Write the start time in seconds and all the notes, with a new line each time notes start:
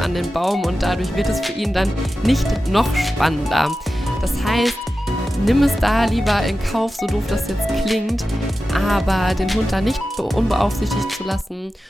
Already playing: F#1 C#4 F#4 A4 E5 A5
0.04 kick, closed hi-hat
0.14 F#1 C#4 F#4 A4 E5 C#6
0.24 closed hi-hat
0.44 closed hi-hat
0.47 closed hi-hat
0.51 F#5, closed hi-hat
0.64 A1 C#4 G4 A#4 E5 F#5 A5, kick, closed hi-hat
0.84 A1 C#4 G4 A#4 C#5 E5 A5, closed hi-hat
0.95 A1 C#4 G4 A#4 E5 A5, kick
1.04 closed hi-hat
1.15 E5
1.24 A1 C#4 G4 A#4 E5 A#5, closed hi-hat
1.45 clap, closed hi-hat
1.65 kick, closed hi-hat
1.75 A1 C#4 G4 A#4 E5 C#6
1.85 closed hi-hat
2.05 kick, closed hi-hat
2.09 closed hi-hat
2.12 A1 D4 F#4 C#5 E5 C#6, closed hi-hat
2.25 A1 D4 F#4 C#5 E5 A5, kick, closed hi-hat
2.45 A1 D4 F#4 C#5 E5 A5, closed hi-hat
2.56 A1 D4 F#4 C#5 E5 B5, kick
2.66 closed hi-hat
2.76 A5
2.86 A1 D4 F#4 C#5 E5 A5, kick, closed hi-hat
2.96 F#5
3.06 clap, closed hi-hat
3.16 A1 D4 F#4 C#5 E5 A5
3.26 kick, closed hi-hat
3.36 A1 D4 F#4 C#5 E5 C#6
3.46 A5, closed hi-hat
3.56 B5
3.66 B5, closed hi-hat
3.70 closed hi-hat
3.73 closed hi-hat
3.86 B1 C#4 F#4 B4 D#5 A5, kick, closed hi-hat
4.06 B1 C#4 F#4 B4 D#5 A5 B5, closed hi-hat
4.17 B1 C#4 F#4 B4 D#5 A5 B5, kick
4.27 closed hi-hat
4.47 B1 C#4 F#4 B4 D#5 B5, closed hi-hat
4.57 B5
4.67 clap, closed hi-hat
4.77 B5
4.87 kick, closed hi-hat
4.97 B5
5.07 B1 C#4 F#4 B4 D#5 B5, closed hi-hat
5.18 B1 C#4 F#4 B4 D#5 B5
5.27 B1 C#4 F#4 B4 D#5 G#5, kick, closed hi-hat
5.31 closed hi-hat
5.34 closed hi-hat
5.47 F#1 C#4 F#4 A4 E5 A5, kick, closed hi-hat
5.67 F#1 C#4 F#4 A4 E5 A5, closed hi-hat
5.78 F#1 C#4 F#4 A4 E5 B5, kick
5.88 closed hi-hat
5.98 A5
6.08 F#1 C#4 F#4 A4 E5 A5, kick, closed hi-hat
6.18 F#5
6.28 clap, closed hi-hat
6.38 F#1 C#4 F#4 A4 E5 A5
6.48 kick, closed hi-hat
6.58 F#1 C#4 F#4 A4 E5 C#6
6.68 closed hi-hat
6.88 closed hi-hat
6.92 closed hi-hat
6.95 F#5, closed hi-hat
7.08 A1 C#4 G4 A#4 E5 F#5 A5, kick, closed hi-hat
7.29 A1 C#4 G4 A#4 C#5 E5 A5, closed hi-hat
7.39 A1 C#4 G4 A#4 E5 A5, kick
7.49 closed hi-hat
7.59 E5
7.69 A1 C#4 G4 A#4 E5 A#5, closed hi-hat
7.89 clap, closed hi-hat
8.09 kick, closed hi-hat
8.20 A1 C#4 G4 A#4 E5 C#6
8.29 closed hi-hat
8.49 kick, closed hi-hat
8.53 closed hi-hat
8.56 A1 D4 F#4 C#5 E5 C#6, closed hi-hat
8.69 A1 D4 F#4 C#5 E5 A5, kick, closed hi-hat
8.90 A1 D4 F#4 C#5 E5 A5, closed hi-hat
9.00 A1 D4 F#4 C#5 E5 B5, kick
9.10 closed hi-hat
9.20 A5
9.30 A1 D4 F#4 C#5 E5 A5, kick, closed hi-hat
9.40 F#5
9.50 clap, closed hi-hat
9.60 A1 D4 F#4 C#5 E5 A5
9.70 kick, closed hi-hat
9.81 A1 D4 F#4 C#5 E5 C#6
9.90 A5, closed hi-hat
10.01 B5
10.10 B5, closed hi-hat
10.14 closed hi-hat
10.17 closed hi-hat
10.30 B1 C#4 F#4 B4 D#5 A5, kick, closed hi-hat
10.51 B1 C#4 F#4 B4 D#5 A5 B5, closed hi-hat
10.61 B1 C#4 F#4 B4 D#5 A5, kick
10.71 closed hi-hat
10.91 B1 C#4 F#4 B4 D#5 B5, closed hi-hat
11.01 B5
11.11 clap, closed hi-hat
11.21 B5
11.31 kick, closed hi-hat